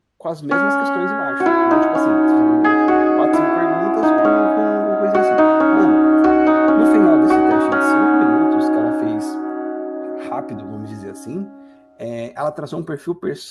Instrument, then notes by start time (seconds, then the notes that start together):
santur
0.51 C#4
1.40 F#4
1.46 E4
1.71 D#4
1.95 C#4
2.65 G#4
2.88 F#4
3.33 E4
4.03 D#4
4.18 D#4
4.25 C#4
5.15 F#4
5.38 D#4
5.60 C#4
6.24 F#4
6.47 D#4
6.68 C#4
7.30 F#4
7.51 D#4
7.72 C#4